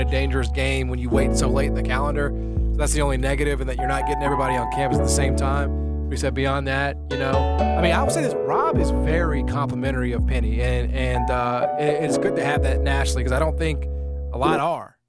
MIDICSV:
0, 0, Header, 1, 4, 480
1, 0, Start_track
1, 0, Tempo, 952381
1, 574, Time_signature, 4, 2, 24, 8
1, 7351, End_track
2, 0, Start_track
2, 0, Title_t, "Grand piano"
2, 0, Program_c, 0, 0
2, 0, Control_c, 0, 64, 127
2, 0, Note_on_c, 0, 49, 73
2, 0, Note_on_c, 0, 59, 67
2, 0, Note_on_c, 0, 64, 65
2, 0, Note_on_c, 0, 68, 67
2, 0, Note_on_c, 0, 73, 81
2, 307, Note_off_c, 0, 49, 0
2, 311, Note_off_c, 0, 59, 0
2, 316, Note_off_c, 0, 64, 0
2, 321, Note_off_c, 0, 68, 0
2, 326, Note_off_c, 0, 73, 0
2, 560, Note_on_c, 0, 45, 71
2, 570, Note_on_c, 0, 57, 69
2, 579, Note_on_c, 0, 59, 64
2, 580, Control_c, 0, 64, 0
2, 589, Note_on_c, 0, 66, 68
2, 598, Note_on_c, 0, 73, 80
2, 665, Control_c, 0, 64, 127
2, 1908, Note_on_c, 0, 78, 61
2, 2011, Note_off_c, 0, 78, 0
2, 2020, Note_on_c, 0, 81, 66
2, 2022, Note_on_c, 0, 78, 58
2, 2140, Note_off_c, 0, 81, 0
2, 2141, Note_off_c, 0, 78, 0
2, 2148, Note_on_c, 0, 83, 68
2, 2152, Note_on_c, 0, 80, 54
2, 2251, Note_off_c, 0, 83, 0
2, 2253, Note_off_c, 0, 80, 0
2, 2256, Note_on_c, 0, 81, 69
2, 2260, Note_on_c, 0, 78, 55
2, 2378, Note_off_c, 0, 78, 0
2, 2378, Note_off_c, 0, 81, 0
2, 2386, Note_on_c, 0, 78, 67
2, 2467, Note_off_c, 0, 45, 0
2, 2472, Note_off_c, 0, 57, 0
2, 2476, Note_off_c, 0, 59, 0
2, 2476, Note_on_c, 0, 50, 77
2, 2481, Note_off_c, 0, 66, 0
2, 2486, Note_off_c, 0, 73, 0
2, 2487, Note_on_c, 0, 57, 69
2, 2495, Note_on_c, 0, 64, 68
2, 2500, Control_c, 0, 64, 0
2, 2505, Note_on_c, 0, 66, 70
2, 2514, Note_on_c, 0, 73, 83
2, 2584, Control_c, 0, 64, 127
2, 2613, Note_off_c, 0, 78, 0
2, 3679, Note_off_c, 0, 66, 0
2, 3684, Note_off_c, 0, 73, 0
2, 3697, Note_on_c, 0, 81, 59
2, 3700, Note_on_c, 0, 78, 53
2, 3819, Note_off_c, 0, 81, 0
2, 3820, Note_off_c, 0, 78, 0
2, 3827, Note_on_c, 0, 78, 67
2, 3831, Note_on_c, 0, 74, 59
2, 3930, Note_off_c, 0, 78, 0
2, 3932, Note_off_c, 0, 74, 0
2, 3938, Note_on_c, 0, 76, 70
2, 3942, Note_on_c, 0, 73, 57
2, 4059, Note_off_c, 0, 76, 0
2, 4061, Note_off_c, 0, 73, 0
2, 4068, Note_on_c, 0, 74, 71
2, 4071, Note_on_c, 0, 71, 59
2, 4171, Note_off_c, 0, 71, 0
2, 4171, Note_off_c, 0, 74, 0
2, 4179, Note_on_c, 0, 71, 63
2, 4180, Note_on_c, 0, 68, 60
2, 4299, Note_off_c, 0, 71, 0
2, 4300, Note_off_c, 0, 68, 0
2, 4306, Note_on_c, 0, 69, 61
2, 4309, Note_on_c, 0, 66, 54
2, 4385, Note_off_c, 0, 50, 0
2, 4390, Note_off_c, 0, 57, 0
2, 4394, Note_off_c, 0, 64, 0
2, 4400, Note_on_c, 0, 47, 75
2, 4410, Note_on_c, 0, 59, 67
2, 4418, Note_on_c, 0, 62, 65
2, 4420, Control_c, 0, 64, 0
2, 4421, Note_off_c, 0, 69, 0
2, 4428, Note_on_c, 0, 69, 67
2, 4437, Note_on_c, 0, 73, 78
2, 4507, Control_c, 0, 64, 127
2, 4534, Note_off_c, 0, 66, 0
2, 5605, Note_off_c, 0, 73, 0
2, 5618, Note_on_c, 0, 81, 62
2, 5620, Note_on_c, 0, 78, 54
2, 5844, Note_off_c, 0, 81, 0
2, 5845, Note_off_c, 0, 78, 0
2, 5857, Note_on_c, 0, 78, 70
2, 5859, Note_on_c, 0, 74, 59
2, 5979, Note_off_c, 0, 74, 0
2, 5979, Note_off_c, 0, 78, 0
2, 5987, Note_on_c, 0, 74, 60
2, 5990, Note_on_c, 0, 71, 53
2, 6066, Note_off_c, 0, 47, 0
2, 6072, Note_off_c, 0, 59, 0
2, 6076, Note_off_c, 0, 62, 0
2, 6078, Note_on_c, 0, 49, 78
2, 6081, Note_off_c, 0, 69, 0
2, 6087, Note_on_c, 0, 59, 70
2, 6096, Note_on_c, 0, 64, 65
2, 6099, Control_c, 0, 64, 0
2, 6106, Note_on_c, 0, 68, 67
2, 6115, Note_on_c, 0, 73, 83
2, 6186, Control_c, 0, 64, 127
2, 6213, Note_off_c, 0, 74, 0
2, 6215, Note_off_c, 0, 71, 0
2, 7266, Note_off_c, 0, 49, 0
2, 7270, Note_off_c, 0, 59, 0
2, 7275, Note_off_c, 0, 64, 0
2, 7279, Note_on_c, 0, 52, 70
2, 7280, Note_off_c, 0, 68, 0
2, 7284, Note_off_c, 0, 73, 0
2, 7289, Note_on_c, 0, 59, 66
2, 7298, Note_on_c, 0, 66, 62
2, 7301, Control_c, 0, 64, 0
2, 7308, Note_on_c, 0, 69, 65
2, 7317, Note_on_c, 0, 73, 59
2, 7341, Note_off_c, 0, 73, 0
2, 7351, Note_off_c, 0, 52, 0
2, 7351, Note_off_c, 0, 59, 0
2, 7351, Note_off_c, 0, 66, 0
2, 7351, Note_off_c, 0, 69, 0
2, 7351, End_track
3, 0, Start_track
3, 0, Title_t, "Nylon-string guitar"
3, 0, Program_c, 1, 24
3, 0, Note_on_c, 1, 59, 64
3, 0, Note_on_c, 1, 68, 69
3, 443, Note_off_c, 1, 68, 0
3, 445, Note_off_c, 1, 59, 0
3, 3582, Note_on_c, 1, 71, 80
3, 3586, Note_on_c, 1, 62, 65
3, 3688, Note_off_c, 1, 71, 0
3, 3689, Note_off_c, 1, 62, 0
3, 3693, Note_on_c, 1, 69, 88
3, 3696, Note_on_c, 1, 61, 71
3, 3817, Note_off_c, 1, 69, 0
3, 3818, Note_off_c, 1, 61, 0
3, 3823, Note_on_c, 1, 66, 73
3, 3826, Note_on_c, 1, 57, 60
3, 4393, Note_off_c, 1, 66, 0
3, 4395, Note_off_c, 1, 57, 0
3, 7351, End_track
4, 0, Start_track
4, 0, Title_t, "808-style bass"
4, 0, Program_c, 2, 38
4, 0, Note_on_c, 2, 37, 97
4, 555, Note_off_c, 2, 37, 0
4, 574, Note_on_c, 2, 33, 106
4, 1274, Note_off_c, 2, 33, 0
4, 1294, Note_on_c, 2, 33, 103
4, 2474, Note_off_c, 2, 33, 0
4, 2494, Note_on_c, 2, 38, 100
4, 3674, Note_off_c, 2, 38, 0
4, 3694, Note_on_c, 2, 38, 98
4, 4063, Note_on_c, 2, 50, 99
4, 4071, Note_off_c, 2, 38, 0
4, 4168, Note_off_c, 2, 50, 0
4, 4414, Note_on_c, 2, 35, 98
4, 4784, Note_on_c, 2, 47, 96
4, 4791, Note_off_c, 2, 35, 0
4, 4959, Note_on_c, 2, 35, 98
4, 4966, Note_off_c, 2, 47, 0
4, 5125, Note_off_c, 2, 35, 0
4, 5134, Note_on_c, 2, 35, 104
4, 5723, Note_off_c, 2, 35, 0
4, 6335, Note_on_c, 2, 37, 108
4, 7274, Note_off_c, 2, 37, 0
4, 7351, End_track
0, 0, End_of_file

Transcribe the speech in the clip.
a dangerous game when you wait so late in the calendar. So that's the only negative, and that you're not getting everybody on campus at the same time. But he said beyond that, you know, I mean, I will say this: Rob is very complimentary of Penny, and and uh, it, it's good to have that nationally because I don't think a lot are.